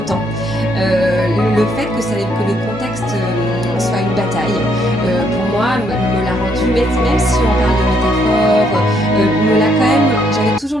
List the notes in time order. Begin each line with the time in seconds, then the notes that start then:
Already playing: G#2 D#3 B3 C#4 G#4 C#5 D#5 C#6
0.08 A1 A2 B3 C#4 E4 C#5 A5
0.28 E3
0.47 B3 D#4
0.65 E4
0.83 B3 E4 C#5
1.02 B4
1.18 D#5 E5 B5
1.37 F#5 C#6 D#6
1.56 B3 E4 A4 C#5 E5 C#6
1.74 C#6
1.92 G#4 B4
2.09 C#5
2.28 B3 C#4 E4 F#4 C#5 A5
2.46 B3
2.64 E3 E4 E5
2.82 B3
3.00 A#1 A#2 G#3 A#3 C#4 F#4 C#5 D#5 G#5
3.19 F#3
3.36 G#3 C#5
3.54 F#4
3.72 G#3 A#3 F#4 A#4 C#5 F#5
3.91 G#4
4.08 D#5 G#5
4.27 C#6
4.44 G#3 A#3 C#4 F#4 A#4 A#5
4.48 C#5
4.63 C#6
4.81 A#3 G#4
4.99 C#5
5.17 G#3 C#4 F#4 G#4 C#5 G#5
5.35 G#3
5.55 F#3
5.71 G#3
5.89 B1 B2 F#3 B3 D#4 F#4 B4 D#5 F#5
6.07 B3
6.25 F#3 C#5
6.43 D#4
6.60 F#3 D#4 B4
6.79 F#4
6.95 D#5 F5 C#6
7.14 B5
7.31 F#3 D#4 B4 D#5 B5
7.50 B4 G#5 B5
7.67 F#4 C#5 A#5
7.85 B4 D#5 B5
8.02 F#3 D#4 B4 F5 C#6
8.21 F#3
8.40 B3
8.57 F#3
8.74 G#1 G#2 G#3 G#4 B4 D#5 B5
8.95 D#3
9.13 G#3
9.29 D#4
9.47 G#3 D#4 B4 C#5
9.81 D#5 F5 C#6
10.02 B5
10.17 G#3 B4 D#5 G#5 D#6
10.21 D#4 B4
10.38 B5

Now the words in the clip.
temps. Euh, le, fait que, ça, que le contexte euh, soit une bataille, euh, pour moi, me l'a rendu, même si on parle de métaphore, euh, me l'a quand même, j'avais toujours